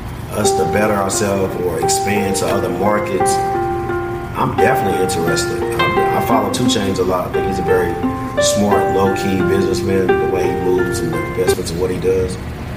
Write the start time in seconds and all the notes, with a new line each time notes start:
0.44 G4
0.78 F4
1.13 F4
1.82 G4
2.16 A#4
2.51 F4
2.85 C5
3.20 G4
3.54 F4
3.89 F4
4.58 G4
4.92 A#4
5.27 F4
5.62 A#4
5.79 C5
5.96 G4
6.31 C4
6.65 C4
7.34 G4
7.68 A4
8.03 C4
8.37 D5
8.71 G4
9.06 F4
9.40 F4
10.09 G4
10.44 A#4
10.78 F4
11.13 C5
11.47 G4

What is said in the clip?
us to better ourselves or expand to other markets, I'm definitely interested. I, I follow 2 Chainz a lot. I think he's a very smart, low key businessman. The way he moves and the investments and what he does.